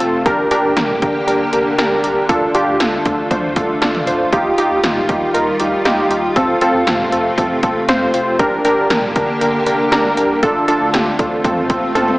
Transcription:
Already playing: C3 A3 F4 A5
0.00 F1 C4 F4 A4, closed hi-hat
0.26 G1 D3 A#3 D4 G4 A#4, kick, closed hi-hat
0.51 D4 G4 A#4, closed hi-hat
0.64 G1
0.77 G1 D4 G4 A#4, snare, closed hi-hat, mid tom
1.02 G1 D4 G4 A#4, kick, closed hi-hat
1.27 G1 D4 G4 A#4, closed hi-hat
1.53 F1 D4 G4 A#4, closed hi-hat
1.78 G1 D4 G4 A#4, snare, closed hi-hat
2.04 C2 D4 G4 A#4, closed hi-hat
2.29 D2 A3 D4 F4 A4, kick, closed hi-hat
2.55 D4 F4 G4, closed hi-hat
2.67 D2
2.80 D2 D4 F4 A4, snare, closed hi-hat
3.05 D2 D4 F4 A4, kick, closed hi-hat
3.31 D2 D4 F4 C5, kick, closed hi-hat, mid tom
3.56 C2 D4 F4 A4, kick, closed hi-hat
3.82 D2 D4 F4 A4, snare, closed hi-hat
3.95 mid tom
4.07 D2 D4 F4 C5, closed hi-hat
4.33 D#2 D#3 G3 D#4 F4 G4, kick, closed hi-hat
4.58 D#4 F4 G4, closed hi-hat
4.71 D#2
4.83 D#2 D#4 F4 G4, snare, closed hi-hat, mid tom
5.09 D#2 D#4 F4 G4, kick, closed hi-hat
5.34 D#2 D#4 F4 A#4, closed hi-hat
5.60 D2 D#4 F4 G4, closed hi-hat
5.85 D#2 D#4 F4 G4, snare, closed hi-hat
6.11 D#2 D#4 F4 G4, closed hi-hat
6.36 F2 C3 A3 C4 F4 A4, kick, closed hi-hat
6.61 C4 F4 A4, closed hi-hat
6.74 F2
6.87 F2 C4 F4 A4, snare, closed hi-hat, mid tom
7.12 F2 C4 F4 A4, closed hi-hat
7.38 F2 C4 F4 A4, kick, closed hi-hat
7.63 D#2 C4 F4 A4, kick, closed hi-hat
7.88 F2 C4 F4 C5, snare, closed hi-hat
8.14 F1 C4 F4 C5, closed hi-hat
8.39 G1 D3 A#3 D4 G4 A#4, kick, closed hi-hat
8.65 D4 G4 A#4, closed hi-hat
8.78 G1
8.90 G1 D4 G4 A#4, snare, closed hi-hat, mid tom
9.16 G1 D4 G4 A#4, kick, closed hi-hat
9.41 G1 D4 G4 A#4, closed hi-hat
9.66 F1 D4 G4 A#4, closed hi-hat
9.92 G1 D4 G4 A#4, snare, closed hi-hat
10.17 C2 D4 G4 A#4, closed hi-hat
10.43 D2 D3 A3 D4 F4 A4, kick, closed hi-hat, swell
10.68 D4 F4 A4, closed hi-hat
10.81 D2
10.93 D2 D4 F4 G4, snare, closed hi-hat
11.19 D2 D4 F4 A4, kick, closed hi-hat
11.44 F2 C3 A3 C4 F4 A4, kick, closed hi-hat, mid tom
11.70 D#2 C4 F4 A4, kick, closed hi-hat
11.95 F2 C4 F4 A4, closed hi-hat, high tom
12.08 mid tom

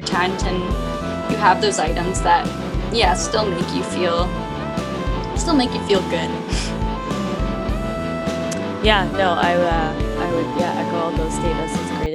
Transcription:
Already playing: E3 C4 E4 G4 B4
0.12 C2 A2 F#3 G4, snare, open hi-hat
0.28 A4
0.41 A1 A2 F#3 G4 A4 C5, kick
0.71 E2 A2 E3 D5, kick, open hi-hat
0.99 F2 A2 E3 E5
1.29 E2 A2 E3, snare, open hi-hat
1.57 A2 E3
1.86 A1 A2 E3 B3 C4 E4 G4, kick, open hi-hat
2.15 A2 E3, kick
2.44 C2 A2 F#3, snare, open hi-hat
2.74 C2 A2 F#3, kick
3.02 C2 A2 E3 E5, kick, open hi-hat
3.24 D5
3.31 E2 A2 E3
3.42 C5
3.60 E2 A2 E3 A4, snare, open hi-hat
3.80 A4 C5 E5
3.89 G2 A2 E3
4.00 D5
4.18 A1 A2 E3 B3 C4 E4 G4 C5, kick, open hi-hat
4.39 A4
4.48 D2 A2 E3
4.59 E5
4.77 C2 A2 F#3 D5, snare, open hi-hat
4.98 C5
5.07 A1 A2 F#3, kick
5.18 A4
5.35 E2 A2 E3 A4, kick, open hi-hat
5.65 F2 A2 E3
5.94 E2 A2 E3, snare, open hi-hat
6.25 A2 E3
6.52 A1 A2 E3 C4 E4 G4 B4, kick, open hi-hat
6.81 A2 E3 A4, kick
6.96 C5
7.10 C2 A2 F#3 D5, snare, open hi-hat
7.38 C2 A2 F#3 E5, kick
7.68 C2 A2 E3 E5, kick, open hi-hat
7.96 E2 A2 E3
8.26 E2 A2 E3, snare, open hi-hat
8.55 G2 A2 E3
8.85 D2 D3 A3 C4 E4 F4 A4, kick, open hi-hat
9.13 G2 D3 A3 D5 E5 G5
9.42 F2 D3 B3 D5, snare, open hi-hat
9.60 G4 B4 D5
9.70 D2 D3 B3, kick
9.99 A2 D3 A3, kick, open hi-hat
10.17 G4 A4 C5
10.28 B2 D3 A3
10.46 A4
10.57 A2 D3 A3, snare, open hi-hat
10.89 D3 A3
11.16 D2 D3 A3 E4 F4 A4 C5, kick, open hi-hat
11.45 D3 A3, kick
11.74 F2 D3 B3, snare, open hi-hat

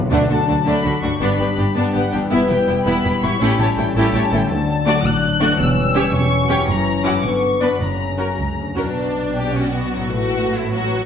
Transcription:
Already playing: B2 D3 F#3 A3 B3
0.02 D4
0.06 F#4
0.11 D2 D3 F#3 A3 D4 F#5
0.30 D2 D3 D4 F#4 A4 A5
0.48 D2 D3 D4 F#4
0.66 D2 D3 A3 D4 B5
0.85 D2 D3 D4 F#4 A4
1.03 D2 G2 D3 D4 F#4 C#6
1.07 G3
1.12 D4
1.16 G4
1.20 G1 G2 G3 B3 D4 B5
1.39 G1 G2 B3 D4 G4 B4
1.58 G1 G2 B3 D4 G4
1.75 G1 G2 B3 D4 A5
1.94 G1 G2 B3 D4 G4 B4 F#5
2.12 G1 E2 G2 B3 D4 G4 G5
2.17 G3
2.22 E4
2.26 B3 E4 B4
2.31 E1 E2 B3 E4 E5
2.49 E1 E2 B3 E4 G4 B4 G5
2.68 E1 E2 B3 E4 G4
2.86 E1 E2 B3 E4 B5
3.04 E1 E2 B3 E4 G4 B4
3.22 E1 E2 A2 B3 E4 G4 C#6
3.28 G3
3.32 E4
3.37 G3 C#4 C#5
3.41 A1 A2 A3 C#4 E4 G4 B5
3.59 A1 A2 A3 E4 G4 C#5 A5
3.77 A1 A2 A3 E4 A4 G5
3.95 A1 A2 A3 C#4 E4 G4 A5
4.13 A1 A2 A3 E4 G4 C#5
4.31 A1 A2 D3 A3 E4 A4 G5
4.37 F#3
4.42 D4
4.46 D2 A4
4.51 F#3 D4 A5
4.86 A3 D4 F#4 D5 D6
5.04 A1 A2 F#3 D4 F#6
5.40 E2 A3 D4 F#4 D5
5.45 G3
5.49 C#4
5.54 C#5
5.58 E1 E2 G3 C#4 E6
5.95 C#4 G4 C#5
6.12 E1 E2 G3 C#4 C#6
6.41 F#3
6.49 F#2 C#4 G4 C#5
6.54 F#3
6.58 E4
6.63 C#5
6.68 F#1 F#2 E3 C#4 A#5
7.04 G2 C#4 E4 F#4 F#5 D6
7.10 B3
7.14 D4
7.19 G1 B4
7.23 G2 D3 B3 C#6
7.61 F#2 B3 D4 B4 D5 B5
7.67 F#3
7.71 F#4
7.76 C#5
7.80 F#1 F#2 C#3 C#4 A#5
8.18 C#4 F#4 A#4
8.38 C#2
8.57 D2
8.76 E2 B2 C#4 D4 F#4 A#4
8.82 F#3
8.87 F#4
8.91 D5
8.96 B1 B2 D4 D5
9.36 G4
9.55 C#4 F#4
9.74 B3
9.94 A2 F#3
10.00 B3
10.05 D#4
10.09 B4
10.13 A1 A2 A3 F#4 B4
10.54 E4
10.72 F#3 F#4

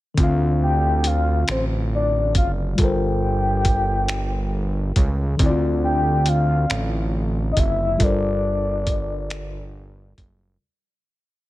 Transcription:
0.14 D2 D3 C4, kick, closed hi-hat
0.20 F4 F5
0.63 G5
1.04 F5, closed hi-hat
1.48 A1 C5, finger snap, closed hi-hat
1.95 D5
2.35 F#1 F5, kick, closed hi-hat
2.75 G1 G3 F4, kick, closed hi-hat
2.80 A4 A#4 G5
2.84 C5
3.65 kick, closed hi-hat
4.08 finger snap, closed hi-hat
4.96 C#2, kick, closed hi-hat
5.37 D2 D3 C4, kick, closed hi-hat
5.43 E4 D5
5.49 F4
5.84 G5
6.26 F5, closed hi-hat
6.70 A1, finger snap, closed hi-hat
7.52 D#5
7.57 F#1 E5, kick, closed hi-hat
7.97 G1 G3 F4, kick, closed hi-hat
8.01 A4 A#4 D5
8.06 C5
8.87 kick, closed hi-hat
9.30 finger snap, closed hi-hat
10.18 F#1, kick, closed hi-hat

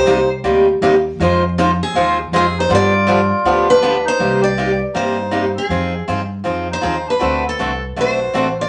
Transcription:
Already playing: D#4 C5
0.06 C2 C3 G3 A#3 D#4 G4
0.43 D2 C3 G3 A#3 D#4 G4
0.81 D#2 C3 G3 A#3 D#4 G4
1.19 F2 F3 G#3 D#4 F4 C5
1.58 F3 G#3 D#4 F4 C5
1.83 C4 G#4
1.94 D#2 F3 G#3 D#4 F4 C5
2.32 F2 F3 G#3 C4 D#4 F4 C5
2.36 G#4
2.58 D#4 C5
2.69 G2 D3 F3 B3 D4 F4 G4
2.75 D5
3.07 D3 F3 B3 D4 G4
3.44 D2 D3 F3 B3 D4 G4
3.69 D4 B4
3.82 D3 F3 B3 D4 G4
4.05 D#4 C5
4.19 C2 C3 G3 A#3 D#4 G4
4.41 G4 D5
4.57 C3 G3 A#3 D#4 G4
4.93 G2 C3 G3 A#3 D#4 G4 C5
5.31 C3 G3 A#3 D#4 G4
5.54 C4 G#4
5.69 F2 F3 C4 D#4 G#4
6.08 G2 F3 C4 D#4 G#4
6.44 F2 F3 C4 D#4 G#4
6.71 D#4 C5
6.81 D#2 F3 C4 D#4 G#4
7.07 D4 B4
7.19 D2 D3 A3 C4 F#4 A4
7.46 C4 A4
7.59 C2 D3 A3 C4 F#4 A4
7.96 B1 D3 A3 C4 F#4 A4
8.01 C5
8.33 A1 D3 A3 C4 F#4 A4
8.59 F4 D5

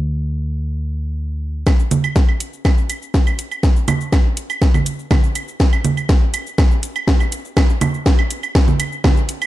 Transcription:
Already playing: D2
1.67 kick, snare, claves, shaker
1.79 shaker
1.91 closed hi-hat, low conga, shaker
2.04 claves, shaker
2.16 kick, snare, shaker
2.29 claves
2.40 closed hi-hat, shaker
2.53 shaker
2.65 kick, snare, claves, shaker
2.78 shaker
2.90 closed hi-hat, claves, shaker
3.02 shaker
3.14 kick, snare, shaker
3.27 claves, shaker
3.39 closed hi-hat, shaker
3.51 claves, shaker
3.63 kick, snare, shaker
3.76 shaker
3.88 closed hi-hat, low conga, claves, shaker
4.01 shaker
4.12 kick, snare, claves, shaker
4.37 closed hi-hat, shaker
4.50 claves, shaker
4.62 kick, snare, shaker
4.74 low conga, claves, shaker
4.86 closed hi-hat, shaker
4.99 shaker
5.11 kick, snare, low conga, claves, shaker
5.24 shaker
5.35 closed hi-hat, claves, shaker
5.48 shaker
5.60 kick, snare, shaker
5.73 claves, shaker
5.85 closed hi-hat, low conga, shaker
5.97 claves, shaker
6.09 kick, snare, shaker
6.34 closed hi-hat, claves, shaker
6.47 shaker
6.58 kick, snare, claves, shaker
6.71 shaker
6.83 closed hi-hat, shaker
6.96 claves, shaker
7.08 kick, snare, shaker
7.20 claves, shaker
7.32 closed hi-hat, shaker
7.45 shaker
7.57 kick, snare, claves, shaker
7.69 shaker
7.81 closed hi-hat, low conga, claves, shaker
7.94 shaker
8.06 kick, snare, shaker
8.19 claves
8.31 closed hi-hat, shaker
8.43 claves, shaker
8.55 kick, snare, shaker
8.68 low conga, shaker
8.80 closed hi-hat, claves, shaker
8.92 shaker
9.04 kick, snare, low conga, claves, shaker
9.17 shaker
9.29 closed hi-hat, shaker
9.42 claves, shaker

